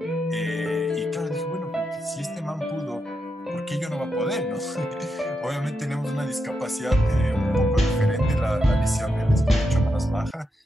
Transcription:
0.01 2.19 E3 soft
0.01 0.48 B4 soft
0.47 2.60 D4 soft
0.47 0.63 A4 soft
0.66 1.28 A4 soft
0.90 1.75 E4 soft
1.31 1.76 B4 soft
1.31 3.04 B4 soft
1.74 3.48 E4 soft
1.74 2.64 E5 medium
2.20 3.49 G3 soft
2.61 3.48 D4 soft
2.61 3.22 D5 medium
3.06 3.48 B4 soft
3.46 5.64 F3 soft
3.46 4.12 C5 medium
3.92 6.06 C4 soft
4.12 4.75 B4 medium
4.34 5.20 F4 soft
4.75 6.49 A4 soft
4.75 5.21 C5 medium
5.19 6.93 F4 soft
5.19 6.09 D5 medium
5.64 6.93 A3 soft
6.04 6.93 C4 soft
6.04 6.66 C5 soft
6.50 6.93 A4 soft
6.91 7.24 A1 medium
6.91 10.31 C3 soft
6.91 10.31 E3 soft
6.91 10.31 A3 soft
6.91 10.31 E4 medium
6.91 7.78 A4 medium
6.91 7.53 C5 medium
6.91 kick medium
6.91 floor tom medium
7.13 floor tom medium
7.34 7.66 G2 medium
7.34 9.49 C4 soft
7.55 8.19 B4 medium
7.55 floor tom medium
7.77 8.09 A2 medium
7.77 8.64 C4 medium
7.77 8.65 E4 medium
7.77 kick medium
7.77 snare medium
7.99 mid tom medium
8.19 8.53 A1 medium
8.19 8.65 C5 medium
8.19 10.31 C5 medium
8.19 floor tom medium
8.61 8.96 A2 medium
8.61 9.47 E5 medium
8.61 9.51 E5 medium
8.61 kick medium
8.61 floor tom medium
8.65 10.31 E4 medium
9.07 9.39 A1 medium
9.07 10.31 A3 soft
9.28 floor tom medium
9.28 mid tom medium
9.48 9.81 A1 medium
9.48 10.31 C4 soft
9.48 10.09 D5 medium
9.48 10.31 D5 medium
9.48 kick medium
9.48 snare medium
9.72 floor tom medium
9.92 10.24 A1 medium

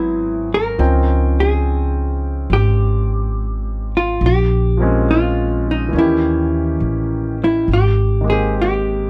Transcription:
0.00 0.75 G#1 medium
0.00 0.79 F#3 soft
0.00 0.79 B3 soft
0.00 0.78 C4 soft
0.00 0.49 E4 medium
0.00 0.80 E4 soft
0.00 0.80 G#4 soft
0.54 1.40 A#4 medium
0.78 2.45 C#2 medium
0.78 4.21 F3 soft
0.78 4.21 C4 soft
0.78 4.21 C#4 soft
0.78 4.21 D#4 soft
0.78 4.21 G5 soft
1.40 2.53 G#4 medium
2.50 4.17 G#1 medium
2.50 3.91 G4 medium
3.97 4.24 F4 medium
4.21 5.89 A#1 medium
4.26 5.12 G4 medium
4.77 5.93 F3 soft
4.77 5.90 A#3 soft
4.77 5.94 C4 soft
4.81 5.95 G#3 soft
4.81 5.93 C#4 soft
5.11 5.68 F4 medium
5.71 5.95 D#4 medium
5.89 7.65 E3 soft
5.89 7.66 A#3 soft
5.93 6.76 D#2 medium
5.93 7.69 D#3 soft
5.93 7.68 C#4 soft
5.99 7.37 E4 medium
5.99 7.70 G4 soft
6.80 7.63 A1 medium
7.44 7.68 E4 medium
7.68 9.08 G#1 medium
7.73 8.24 G4 medium
8.21 9.10 D#3 soft
8.21 9.10 G#3 soft
8.27 9.10 A#3 soft
8.27 9.10 C4 soft
8.27 8.54 G#4 medium
8.32 9.10 G4 soft
8.62 9.10 G4 medium

